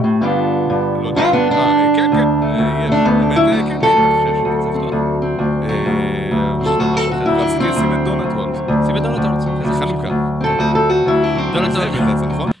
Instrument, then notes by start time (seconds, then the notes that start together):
steel-string acoustic guitar
Already playing: A3 G4
0.04 A2
0.21 G2 D3 B3 D4 F4
0.70 G2
1.16 G2 D4 F4
1.33 B3 D4
1.51 D4
1.65 G2
2.12 D2
2.42 A3
2.58 D2
2.88 A3
2.92 D4
3.05 D2 B3
3.22 D4
3.35 F#3 E4
3.51 D2 F#4
3.80 F#3 A4
3.97 D2
4.27 C4
4.45 D2
4.74 C4
4.92 D2
5.22 C4
5.39 D2
5.69 F#3
5.86 D2
6.31 D2
6.61 C4
6.66 A4
6.79 D2 F#4
6.97 A4
7.11 F#4
7.26 D2 E4
7.42 D4
7.58 F#3 C4
7.76 D2
8.06 F#3
8.24 D2
8.54 F#3
8.68 D2
9.00 C4
9.17 D2
9.46 F#3
9.64 D2
10.10 D2
10.41 C4 A4
10.59 D2 F#4
10.75 A4
10.90 F#4
11.06 D2 E4
11.23 D4
11.35 F#3 C4
11.53 D2
11.83 F#3
11.99 D2
12.30 F#3
12.47 D2